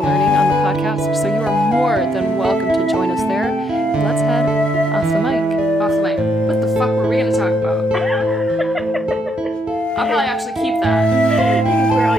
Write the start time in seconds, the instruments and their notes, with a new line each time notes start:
0.03 nylon-string guitar D3, flute G#5
0.28 nylon-string guitar B3
0.52 nylon-string guitar B4
0.74 nylon-string guitar E4
0.98 nylon-string guitar B4, flute E5
1.23 nylon-string guitar B3
1.47 nylon-string guitar B4, flute G#5
1.72 nylon-string guitar E4, flute F5
1.95 nylon-string guitar C3, flute E5
2.21 nylon-string guitar A3
2.45 nylon-string guitar A4
2.70 nylon-string guitar E4
2.93 nylon-string guitar A4, flute A5
3.18 nylon-string guitar A3
3.43 nylon-string guitar A4, flute G5
3.69 nylon-string guitar E4, flute F5
3.94 nylon-string guitar D3, flute E5
4.21 nylon-string guitar A3
4.47 nylon-string guitar A4
4.74 nylon-string guitar F4
5.02 nylon-string guitar E3
5.29 nylon-string guitar G#3
5.58 nylon-string guitar G#4, flute D5
5.89 nylon-string guitar E4
6.17 nylon-string guitar A2, flute C5
6.47 nylon-string guitar A3
6.76 nylon-string guitar A4
7.04 nylon-string guitar E4
7.34 nylon-string guitar A4
7.62 nylon-string guitar A3
7.91 nylon-string guitar A4
8.20 nylon-string guitar E4
8.50 nylon-string guitar E3
8.79 nylon-string guitar A3
9.08 nylon-string guitar A4
9.38 nylon-string guitar E4
9.66 nylon-string guitar A4, flute F5
9.97 nylon-string guitar A3
10.26 nylon-string guitar A4, flute G5
10.56 nylon-string guitar E4, flute F5
10.84 nylon-string guitar A2, flute E5
11.12 nylon-string guitar C4
11.38 nylon-string guitar C5, flute F5
11.64 nylon-string guitar E4, flute G5
11.90 nylon-string guitar C5, flute A5